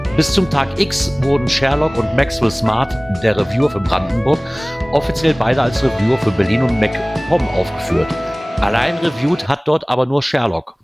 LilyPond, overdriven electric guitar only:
\new Staff \with { instrumentName = "Overdriven electric guitar" } { \clef bass \time 4/4 \key e \mixolydian \tempo 4 = 126 <fis, cis fis>8 <fis, cis>8 <fis, cis>8 <fis, cis>8 <fis, cis>8 <fis, cis>8 <fis, cis>8 <e, b, e>8 | <e, b, e>8 <e, b,>8 <e, b,>8 <e, b,>8 <e, b,>8 <e, b,>8 <e, b,>8 <e, b,>8 | <e, b, e>8 <e, b,>8 <e, b,>8 <e, b,>8 <e, b,>8 <e, b,>8 <e, b,>8 <e, b,>8 | <a, a cis' e' a'>8 <cis' e' a'>8 <a cis' e' a'>4. <cis' e' a'>8 <a, a cis' e' a'>8 <gis b e' b'>8 |
<gis b e' b'>8 <b e' b'>8 <gis b e' b'>4. <b e' b'>8 <gis b e' b'>8 <b e' b'>8 | }